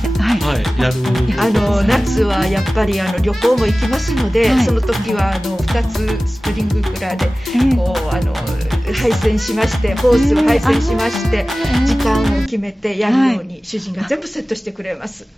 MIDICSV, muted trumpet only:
0, 0, Header, 1, 2, 480
1, 0, Start_track
1, 0, Tempo, 504202
1, 1106, Time_signature, 4, 2, 24, 8
1, 11861, End_track
2, 0, Start_track
2, 0, Title_t, "Muted trumpet"
2, 0, Program_c, 0, 59
2, 1242, Note_on_c, 0, 72, 86
2, 1336, Note_off_c, 0, 72, 0
2, 1483, Note_on_c, 0, 69, 90
2, 1577, Note_off_c, 0, 69, 0
2, 2443, Note_on_c, 0, 72, 94
2, 2537, Note_off_c, 0, 72, 0
2, 3161, Note_on_c, 0, 69, 92
2, 3256, Note_off_c, 0, 69, 0
2, 3399, Note_on_c, 0, 64, 98
2, 4067, Note_off_c, 0, 64, 0
2, 8922, Note_on_c, 0, 71, 90
2, 9016, Note_off_c, 0, 71, 0
2, 9156, Note_on_c, 0, 69, 91
2, 9253, Note_off_c, 0, 69, 0
2, 9638, Note_on_c, 0, 67, 91
2, 9734, Note_off_c, 0, 67, 0
2, 10463, Note_on_c, 0, 67, 91
2, 10843, Note_off_c, 0, 67, 0
2, 10944, Note_on_c, 0, 71, 101
2, 11324, Note_off_c, 0, 71, 0
2, 11560, Note_on_c, 0, 69, 91
2, 11644, Note_off_c, 0, 69, 0
2, 11657, Note_on_c, 0, 64, 97
2, 11861, Note_off_c, 0, 64, 0
2, 11861, End_track
0, 0, End_of_file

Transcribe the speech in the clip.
はい、はい、やるあの夏はやっぱりあの旅行も行きますので、はい、その時はあの2つスプリンクラーで、こうあの配線しましてホースを配線しまして、時間を決めてやるように、主人が全部セットしてくれます。